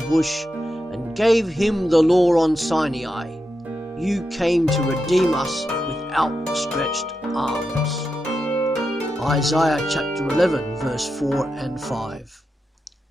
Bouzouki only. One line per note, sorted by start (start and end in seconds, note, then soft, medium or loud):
0.00 3.60 D5 medium
4.68 4.74 C5 medium
4.76 4.82 C5 medium
4.83 4.89 C5 medium
4.90 4.95 C5 medium
4.96 5.03 C5 medium
5.04 5.10 C5 medium
5.11 5.16 C5 medium
5.17 5.22 C5 medium
5.24 5.31 C5 medium
5.33 5.39 C5 medium
5.45 5.68 D5 medium
5.69 6.43 D#5 loud
6.46 6.71 D5 loud
6.71 7.47 D#5 loud
7.48 7.54 D5 medium
7.55 7.60 D5 medium
7.62 7.68 D5 medium
7.69 7.75 D5 medium
7.77 7.83 D5 medium
7.84 7.89 D5 medium
7.90 7.97 D5 medium
7.98 8.04 D5 medium
8.05 8.11 D5 medium
8.13 8.21 D5 medium
8.25 8.73 C5 medium
8.75 9.00 A#4 medium
9.00 9.06 A4 medium
9.08 9.14 A4 medium
9.16 9.21 A4 medium
9.22 9.28 A4 soft
9.29 9.36 A4 medium
9.37 9.42 A4 medium
9.44 9.51 A4 medium
9.52 9.58 A4 medium
9.59 9.65 A4 medium
9.66 9.74 A4 medium
9.78 10.26 A#4 medium
10.30 12.18 A4 medium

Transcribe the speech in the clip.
bush and gave him the law on Sinai, you came to redeem us with outstretched arms. Isaiah chapter 11, verse 4 and 5.